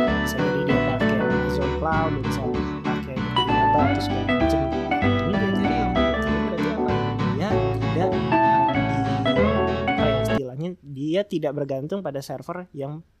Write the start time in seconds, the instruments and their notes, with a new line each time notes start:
Already playing: upright piano A3 B3 D4 F#4
0.07 upright bass D2, steel-string acoustic guitar D3 F#3 A3 D4 F#4 B4, electric slide guitar D5
0.37 steel-string acoustic guitar D3 F#3 A3 D4 F#4 B4, electric slide guitar B4
0.68 upright bass A1, steel-string acoustic guitar D3 F#3 A3 D4 F#4 B4, hollow-body jazz guitar B3, electric slide guitar E5
1.00 steel-string acoustic guitar D3 F#3 A3 D4 F#4 B4, electric slide guitar D5
1.18 hollow-body jazz guitar F#3, upright piano A3 B3 D4 F#4, electric slide guitar B4
1.30 upright bass D2, steel-string acoustic guitar D3 F#3 A3 D4 F#4 B4
1.61 steel-string acoustic guitar D3 F#3 A3 D4 F#4 B4
1.92 upright bass A1, steel-string acoustic guitar D3 F#3 A3 D4 F#4 B4
2.23 steel-string acoustic guitar D3 F#3 A3 D4 F#4 B4
2.43 upright piano A3 B3 D4 F#4
2.54 upright bass D2, steel-string acoustic guitar D3 F#3 A3 D4 F#4 B4
2.84 steel-string acoustic guitar D3 F#3 A3 D4 F#4 B4
3.16 upright bass B1, steel-string acoustic guitar D3 F#3 A3 D4 F#4 B4
3.36 hollow-body jazz guitar F#4, electric slide guitar B5
3.47 upright bass A1, steel-string acoustic guitar D3 F#3 A3 D4 F#4 B4, upright piano A3 B3 D4 F#4, electric slide guitar A5
3.78 upright bass G1, steel-string acoustic guitar G3 B3 E4 G4, hollow-body jazz guitar D4, electric slide guitar F#5
4.09 steel-string acoustic guitar G3 B3 E4 G4
4.29 hollow-body jazz guitar B3, electric slide guitar E5
4.40 upright bass D2, steel-string acoustic guitar G3 B3 E4 G4, electric slide guitar G5
4.71 upright piano G3 B3 D4 E4, steel-string acoustic guitar G3 B3 E4 G4
4.91 hollow-body jazz guitar D4, electric slide guitar F#5
5.01 upright bass G1, steel-string acoustic guitar G3 B3 E4 G4, electric slide guitar E5
5.33 upright bass A1, steel-string acoustic guitar G3 B3 E4 G4, electric slide guitar D5
5.52 upright piano G3 B3 D4 E4
5.63 upright bass B1, steel-string acoustic guitar G3 B3 E4 G4, hollow-body jazz guitar D4, electric slide guitar F#5
5.95 upright bass C#2, steel-string acoustic guitar G3 B3 E4 G4, electric slide guitar E5
6.14 hollow-body jazz guitar A3, electric slide guitar D5
6.26 upright bass D2, steel-string acoustic guitar D3 F#3 A3 D4 F#4 B4
6.57 steel-string acoustic guitar D3 F#3 A3 D4 F#4 B4
6.77 upright piano A3 B3 D4 F#4
6.88 upright bass A1, steel-string acoustic guitar D3 F#3 A3 D4 F#4 B4
7.18 steel-string acoustic guitar D3 F#3 A3 D4 F#4 B4
7.49 upright bass A1, steel-string acoustic guitar C#3 E3 A3 C#4 F#4, upright piano A3 C#4 E4 F#4
7.81 steel-string acoustic guitar C#3 E3 A3 C#4 F#4
8.00 upright piano A3 C#4 E4 F#4
8.12 upright bass E1, steel-string acoustic guitar C#3 E3 A3 C#4 F#4
8.32 hollow-body jazz guitar E4, electric slide guitar A5
8.43 steel-string acoustic guitar C#3 E3 A3 C#4 F#4
8.68 hollow-body jazz guitar C#4, electric slide guitar E5
8.73 upright bass A1, steel-string acoustic guitar C#3 E3 A3 C#4 F#4, electric slide guitar F#5
9.04 steel-string acoustic guitar C#3 E3 A3 C#4 F#4
9.26 hollow-body jazz guitar B3, electric slide guitar E5
9.36 upright bass E1, steel-string acoustic guitar C#3 E3 A3 C#4 F#4, electric slide guitar C#5
9.56 upright piano A3 C#4 E4 F#4
9.67 steel-string acoustic guitar C#3 E3 A3 C#4 F#4
9.88 hollow-body jazz guitar C#4, electric slide guitar F#5
9.97 upright bass A1, steel-string acoustic guitar C#3 E3 A3 C#4 F#4, electric slide guitar E5
10.28 steel-string acoustic guitar C#3 E3 A3 C#4 F#4, electric slide guitar C#5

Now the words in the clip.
bisa jadi dia pakai Amazon Cloud dia bisa pakai Alibaba atau segala macam. Nah ini di Ethereum di Ethereum berarti apa? Dia tidak uh, di apa ya istilahnya dia tidak bergantung pada server yang